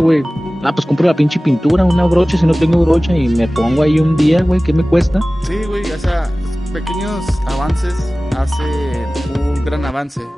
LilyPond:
<<
  \new Staff \with { instrumentName = "Synth bell" } { \time 4/4 \key des \major \tempo 4 = 145 r8 bes''2.~ bes''8 | r8 bes''4. r2 | r8 des'''2.~ des'''8 | r8 c'''4. r2 |
r8 bes''2.~ bes''8 | r8 bes''4. r2 | }
  \new Staff \with { instrumentName = "Synth texture" } { \time 4/4 \key des \major << { ges''1 | bes''1~ | bes''1~ | bes''1~ |
bes''1~ | bes''1 | } \\ { <ees' des''>1 | <f' des''>1~ | <f' des''>1 | <ges' ees''>1~ |
<ges' ees''>1 | <f' des''>1 | } >> }
  \new Staff \with { instrumentName = "Synth pluck" } { \time 4/4 \key des \major <des' des'' ges''>4 ges'4 des'8 des'8 ges''8 des''8 | r1 | r1 | r1 |
r1 | des'4 bes'4 des'8 des'8 bes''8 des''8 | }
  \new Staff \with { instrumentName = "Ambient pad" } { \clef bass \time 4/4 \key des \major <des ges bes ees' ges'>1 | <des f aes bes f'>1~ | <des f aes bes f'>1 | <ees ges des' ges'>1~ |
<ees ges des' ges'>1 | <des f aes f'>1 | }
  \new Staff \with { instrumentName = "808-style bass" } { \clef bass \time 4/4 \key des \major r1 | des,2~ des,8 des,4.~ | des,2~ des,8 des,4. | ges,,2~ ges,,8 ges,,4.~ |
ges,,4. ges,,4 bes,,4. | des,2~ des,8 des,4. | }
  \new DrumStaff \with { instrumentName = "Drums" } \drummode { \time 4/4 r4 r4 r4 r4 | <hh bd>8 hh8 hh8 hh8 <hh sn>8 bd8 hh4 | hh8 hh8 hh8 hh8 <hh sn>8 bd8 hh4 | <hh bd>8 hh8 hh8 hh8 <hh sn>8 bd8 hh4 |
\tuplet 3/2 { hh16 r16 r16 hh16 hh16 hh16 } hh8 <hho bd>8 <hh sn>8 bd8 hh4 | <hh bd>8 hh8 hh8 hh8 <hh sn>8 bd8 hh4 | }
>>